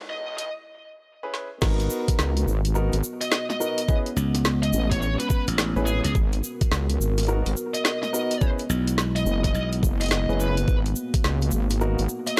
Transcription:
Already playing: G#3 B3 E4
0.10 B1 D#5
0.38 D#5, closed hi-hat
1.23 C#4 E4 G#4 B4
1.34 snare
1.61 G#1 B3 D#4 F#4 A#4, kick, snare, crash, cabasa
1.80 closed hi-hat, cabasa
1.90 cabasa
2.08 kick, closed hi-hat, cabasa
2.19 C#2, snare, cabasa
2.37 closed hi-hat, cabasa
2.47 G#1, cabasa
2.65 closed hi-hat, cabasa
2.75 B3 D#4 F#4 A#4, cabasa
2.92 G#1, closed hi-hat, cabasa
3.03 cabasa
3.21 D#5, closed hi-hat, cabasa
3.31 D#5, snare, cabasa
3.50 D#5, snare, cabasa
3.60 B3 D#4 F#4 A#4, cabasa
3.78 closed hi-hat, cabasa
3.88 G#3 C#4 E4 G#4 B4, kick, cabasa
4.06 closed hi-hat, cabasa
4.16 C#2, cabasa
4.35 snare, closed hi-hat, cabasa
4.45 snare, cabasa
4.63 D#5, closed hi-hat, cabasa
4.73 A1, cabasa
4.91 C#5, kick, snare, closed hi-hat, cabasa
5.01 C#5, cabasa
5.19 B4, closed hi-hat, cabasa
5.29 B4, kick, cabasa
5.47 A1, closed hi-hat, cabasa
5.58 snare, cabasa
5.76 A1 C#4 E4 G#4 B4, cabasa
5.86 G#4, cabasa
6.04 C#2 G#4, closed hi-hat, cabasa
6.15 G#1 B3 F#4 A#4, kick, cabasa
6.32 closed hi-hat, cabasa
6.44 cabasa
6.61 kick, closed hi-hat, cabasa
6.71 C#2, snare, cabasa
6.90 closed hi-hat, cabasa
7.00 G#1, cabasa
7.18 snare, closed hi-hat, cabasa
7.20 closed hi-hat
7.23 closed hi-hat
7.25 B3 D#4 F#4 A#4, closed hi-hat, cabasa
7.46 G#1, closed hi-hat, cabasa
7.57 cabasa
7.74 D#5, closed hi-hat, cabasa
7.85 D#5, snare, cabasa
8.02 D#5, snare, cabasa
8.13 B3 D#4 F#4 A#4, cabasa
8.31 closed hi-hat, cabasa
8.41 G#3 C#4 E4 G#4 B4, kick, cabasa
8.58 closed hi-hat, cabasa
8.70 B1, cabasa
8.87 closed hi-hat, cabasa
8.98 snare, cabasa
9.16 D#5, closed hi-hat, cabasa
9.26 F#1, cabasa
9.44 D#5, kick, snare, closed hi-hat, cabasa
9.54 B1, cabasa
9.72 closed hi-hat, cabasa
9.83 F#1, kick, cabasa
10.00 D#5, closed hi-hat, cabasa
10.03 closed hi-hat
10.06 closed hi-hat
10.08 snare, closed hi-hat, cabasa
10.29 F#1 C#4 E4 G#4 B4, cabasa
10.40 B4, cabasa
10.57 closed hi-hat, cabasa
10.68 G#1 A#3 F#4, kick, cabasa
10.86 closed hi-hat, cabasa
10.96 cabasa
11.14 kick, closed hi-hat, cabasa
11.24 C#2, snare, cabasa
11.41 closed hi-hat, cabasa
11.51 G#1, cabasa
11.70 snare, closed hi-hat, cabasa
11.81 B3 D#4 F#4 A#4, cabasa
11.98 G#1, closed hi-hat, cabasa
12.09 cabasa
12.26 D#5, closed hi-hat, cabasa

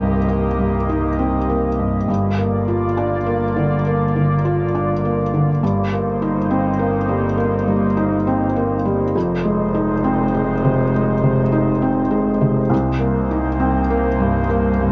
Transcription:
Already playing: C2 G2 A#3 C4 D#4 G4 D#5
0.28 A#3
0.59 G2
0.89 D#4
1.19 C4
1.49 A#3
1.79 G2
2.08 G1 G2 A#3 F4 D5
2.38 A#3
2.68 F4
2.97 D4
3.26 A#3
3.56 D3
3.86 A#3
4.16 D3
4.45 F4
4.75 D4
5.05 A#3
5.34 D3
5.61 G1 G2 A#3 D#4 C5
5.92 A#3
6.22 D#4
6.50 C4
6.79 A#3
7.09 G3
7.37 A#3
7.67 G3
7.97 D#4
8.27 C4
8.56 A#3
8.85 G3
9.15 F1 F2 G#3 D#4 C5
9.45 G#3
9.74 D#4
10.04 C4
10.34 G#3
10.65 C3
10.94 G#3
11.23 C3
11.52 D#4
11.82 C4
12.11 G#3
12.41 C3
12.70 C2 A#3 D#4 C5
12.99 A#3
13.31 D#4
13.60 C4
13.90 A#3
14.20 G2
14.50 A#3
14.80 G2

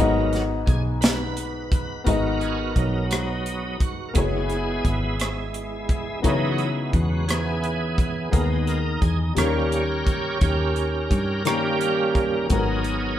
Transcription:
Already playing: G#2 F#3 B3 D#4 F#4 A#4
0.00 G#1 G#4 D#5
0.33 snare, closed hi-hat
0.66 B1 G#4, kick, closed hi-hat
1.01 B4, snare, closed hi-hat
1.37 closed hi-hat
1.72 kick, closed hi-hat
2.04 G#1 G#2 B3 D#4 F#4 G#4 A#4, kick, closed hi-hat
2.08 D#5
2.40 G#4, closed hi-hat
2.57 F#4
2.75 B1 F#3 B3 D#4, kick, closed hi-hat
3.11 cross-stick, closed hi-hat
3.46 closed hi-hat
3.63 D#4
3.80 F#4, kick, closed hi-hat
4.09 A#4
4.14 F#1 G#3 B3 E4 F#4 G#4, kick, closed hi-hat
4.18 C#5
4.50 cross-stick, closed hi-hat
4.84 G#1, kick, closed hi-hat
5.20 cross-stick, closed hi-hat
5.54 closed hi-hat
5.89 kick, closed hi-hat
6.22 C#2 C#3 E3 F#3 G#3 B3 D#4 E4 F#4 C#5 D#5, kick, closed hi-hat
6.52 F#4
6.58 E4, closed hi-hat
6.93 E2 F#4, kick, closed hi-hat
7.28 E3 B3 G#4, cross-stick, closed hi-hat
7.64 closed hi-hat
7.98 kick, closed hi-hat
8.31 D#2 D#3 G#3 B3 D#4 G#4 A#4, kick, closed hi-hat
8.67 A#4, cross-stick, closed hi-hat
9.02 E2 G#4, kick, closed hi-hat
9.35 D#2 D#3 G3 A#3 C#4 D#4 G4 A#4 C#5, cross-stick, closed hi-hat
9.39 A#4
9.72 closed hi-hat
10.07 kick, closed hi-hat
10.41 D#2 C#4 G4 A#4, kick, closed hi-hat
10.76 closed hi-hat
11.11 G2, kick, closed hi-hat
11.45 D#3 G3 A#3 C#4 D#4 G4 A#4, cross-stick, closed hi-hat
11.81 closed hi-hat
12.15 kick, closed hi-hat
12.49 G#1 G#2 F#3 G#3 B3 D#4 F#4 G#4 A#4, kick, closed hi-hat
12.84 closed hi-hat

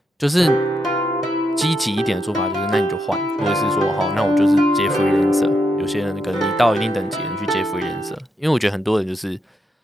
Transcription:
0.39 C3 E3
0.43 C4 G4
0.85 F4
1.23 E4
1.61 A4
1.97 G4
2.35 E4
2.54 F4
2.73 G4
3.12 E4
3.38 D3 F3
3.44 B3 F4
3.81 G4
4.01 E4
4.17 D4
4.57 F4
4.87 D3 F3
4.93 B3 G4
6.33 E3 C4
6.41 A4
6.76 G4
7.13 E4
7.48 A4
7.82 G4

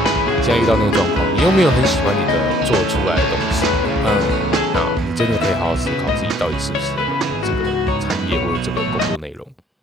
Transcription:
Already playing: G#1 C#3 E3 G#3 C#4 E4 G#4
0.05 B4, snare, ride
0.16 kick
0.27 C#3 F#4 G#4, ride
0.38 kick
0.48 E2 B3 B4, ride
0.62 snare
0.72 kick, ride
0.82 C#2
0.93 E4 G#4, snare, ride
1.08 snare
1.16 C#2 D#4 B4, kick, ride
1.38 C#2 C#3 E3 A3 C#4 A4 D#5, kick, ride
1.61 E3, ride
1.72 E2, kick
1.83 C#4 C#5, snare, ride
1.94 kick
2.05 C#3 G#4, snare, ride
2.27 C#2 B3 D#5, ride
2.50 B3, ride
2.61 C#2 C#4
2.72 A4 C#5, snare, ride
2.94 C#2 B3 B4, kick, ride
3.07 C#4
3.16 C#2 C#3 E3 A3 C#4 C#5, kick, ride
3.20 A4
3.39 E3, snare, ride
3.50 E2, kick
3.62 C#4 B4, snare, ride
3.73 kick
3.84 C#3 G#4, ride
3.96 kick
4.06 C#2 B3 B4, ride
4.20 snare
4.29 C#4, kick, ride
4.41 C#2
4.53 G#4 A4, snare, ride
4.74 B1 C#4 B4, kick, snare, ride
4.96 E2, kick, ride
5.20 E3 D#5, ride
5.29 D#2, snare
5.41 B3 E5, snare, ride
5.52 B1
5.64 E3, ride
5.74 kick
5.85 B2 C#3 B4, ride
6.07 G#2 A2 D#5, kick, ride
6.29 B2 B4, snare, ride
6.41 D#2
6.52 C#2 C#3, kick, ride
6.75 E3 C#5, ride
6.98 B3 B4, ride
7.08 C#3
7.20 E3 G#4, snare, ride
7.29 G#1
7.42 G#2 F#4, ride
7.53 kick
7.63 C#2 F#4, ride
7.87 D#4 C#5, kick, ride
8.08 F#2 B3 B4, snare, ride
8.32 B1 B2 C#5, kick, ride
8.53 B1 F#3, ride
8.77 A3 C#5, ride
8.87 A1
8.99 F#3 D#5, snare, ride
9.10 F#2

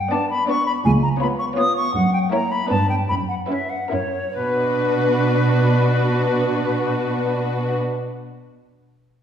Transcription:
Already playing: G5
0.11 B3 D4 D5 A5
0.30 B5
0.48 B3 D4 D5 C#6
0.66 B5
0.85 C#2 G#5
1.03 A#5
1.21 B3 F4 C#5 B5
1.39 C#6
1.58 B3 F4 C#5 D#6
1.76 C#6
1.95 F#2 F#5
2.13 G5
2.32 A#3 E4 C#5 A#5
2.51 B5
2.70 G2 B3 D4 B4 A5
2.89 G5
3.09 F#2 B5
3.29 F#5
3.49 C#4 E4 B4 E5
3.70 F#5
3.91 F#2 C#4 E4 A#4 C#5
4.34 B2 D4 F#4 B4

